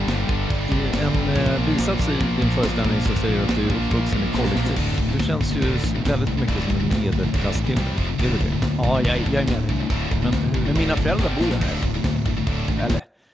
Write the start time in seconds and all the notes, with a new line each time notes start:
Already playing: G2 D3 G3
0.07 G1 G2 D3 G3, snare, crash
0.29 G1 G2 D3 G3, kick
0.50 G1 G2 D3 G3, kick, crash
0.70 G1 G2 D3 G3, kick
0.93 G1 G2 D3 G3, snare, crash
1.14 G1 G2 D3 G3, kick
1.35 A#1 A#2 F3 A#3, kick, crash
1.46 kick
1.57 A#1 A#2 F3 A#3
1.78 A#1 A#2 F3 A#3, snare, crash
1.99 A#1 A#2 F3 A#3, kick
2.20 A#1 A#2 F3 A#3, kick, crash
2.42 A#1 A#2 F3 A#3, kick
2.63 A#1 A#2 F3 A#3, snare, crash
2.85 A#1 A#2 F3 A#3, kick
3.05 G1 A#2 F3 A#3, kick, crash
3.16 kick
3.26 A#1 A#2 F3 A#3
3.48 A#1 A#2 F3 A#3, snare, crash
3.70 A#1 A#2 F3 A#3, kick
3.91 A#1 A#2 F3 A#3, kick, crash
4.12 A#1 A#2 F3 A#3, kick
4.34 A#1 A#2 F3 A#3, snare
4.45 snare
4.55 A#1 A#2 F3 A#3, snare
4.66 snare
4.76 D1 D2 A2 D3, kick, crash
4.98 D1 D2 A2, kick, crash
5.09 D2 A2
5.19 D2 A2, kick, snare, crash
5.41 G1 D2 A2, kick, crash
5.51 D2 A2
5.62 D1 D2 A2 D3, kick, crash
5.84 A1 D2 A2 D3, kick, crash
5.95 D2 A2
6.05 D1 D2 A2 D3, kick, snare, crash
6.27 C2 D2 A2, kick, crash
6.38 D2 A2
6.48 D1 D2 A2 D3, kick, crash
6.70 D1 D2 A2, kick, crash
6.80 D2 A2
6.90 D2 A2, kick, snare, crash
7.12 G1 D2 A2, kick, crash
7.23 D2 A2
7.34 D1 D2 A2 D3, kick, crash
7.54 A1 D2 A2 D3, kick, crash
7.65 D2 A2
7.76 C2 C3 G3 C4, kick, snare, crash
7.98 F1 F2 C3 F3, kick, crash
8.09 F2 C3
8.19 D1 D2 A2 D3, kick, crash
8.41 D1 D2 A2, kick, crash
8.52 D2 A2
8.62 D2 A2, kick, snare, crash
8.83 G1 D2 A2, kick, crash
8.95 D2 A2
9.05 D1 D2 A2 D3, kick, crash
9.25 A1 D2 A2 D3, kick, crash
9.37 D2 A2
9.48 D1 D2 A2 D3, kick, snare, crash
9.69 C2 D2 A2, kick, crash
9.81 D2 A2
9.90 D1 D2 A2 D3, kick, crash
10.11 D1 D2 A2, kick, crash
10.22 D2 A2
10.32 D2 A2, kick, snare, crash
10.54 G1 D2 A2, kick, crash
10.65 D2 A2
10.75 D1 D2 A2 D3, kick, crash
10.97 F#1 D2 A2 D3, kick, crash
11.09 D2 A2
11.19 G1 G2 D3 G3, kick, snare
11.40 A#1 A#2 F3 A#3, snare
11.51 A#2 F3, snare
11.61 D1 D2 A2 D3, kick, crash
11.82 D1 D2 A2, kick, crash
11.94 D2 A2
12.04 D2 A2, kick, snare, crash
12.25 G1 D2 A2, kick, crash
12.37 D2 A2
12.46 D1 D2 A2 D3, kick, crash
12.68 A1 D2 A2 D3, kick, crash
12.79 D2 A2
12.89 D1 D2 A2 D3, kick, snare, crash